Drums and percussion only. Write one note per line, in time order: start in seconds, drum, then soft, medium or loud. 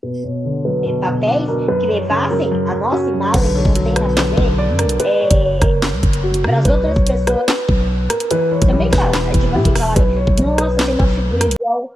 3.34 kick loud
3.34 closed hi-hat medium
3.34 crash loud
3.65 kick medium
3.75 closed hi-hat medium
3.96 cross-stick medium
3.96 closed hi-hat medium
4.17 snare loud
4.17 clap medium
4.17 closed hi-hat medium
4.37 kick medium
4.79 cross-stick medium
4.79 closed hi-hat medium
4.89 closed hi-hat medium
5.00 closed hi-hat medium
5.31 kick loud
5.31 closed hi-hat medium
5.62 kick loud
5.62 cross-stick medium
5.62 closed hi-hat medium
5.82 snare loud
5.82 clap medium
5.82 closed hi-hat medium
6.03 kick medium
6.03 closed hi-hat medium
6.13 closed hi-hat medium
6.34 closed hi-hat medium
6.44 cross-stick medium
6.65 kick loud
6.65 closed hi-hat medium
6.96 kick medium
7.07 closed hi-hat medium
7.27 cross-stick medium
7.27 closed hi-hat medium
7.48 snare loud
7.48 clap medium
7.48 closed hi-hat medium
7.69 kick medium
8.10 cross-stick medium
8.10 closed hi-hat medium
8.20 closed hi-hat medium
8.31 closed hi-hat medium
8.62 kick medium
8.62 closed hi-hat medium
8.93 kick loud
8.93 cross-stick medium
8.93 snare medium
8.93 closed hi-hat medium
9.13 snare loud
9.13 clap medium
9.13 closed hi-hat medium
9.34 kick medium
9.34 closed hi-hat medium
9.65 kick medium
9.65 closed hi-hat medium
9.75 cross-stick medium
9.75 open hi-hat medium
9.96 kick loud
9.96 closed hi-hat medium
10.27 kick medium
10.38 closed hi-hat medium
10.58 cross-stick medium
10.58 closed hi-hat medium
10.79 snare loud
10.79 clap medium
10.79 closed hi-hat medium
11.00 kick medium
11.41 cross-stick medium
11.41 closed hi-hat medium
11.51 closed hi-hat medium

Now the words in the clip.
É, papéis que levassem a nossa imagem, que não tem na TV, é, para as outras pessoas também falar, tipo assim, falarem, nossa, tem uma figura igual.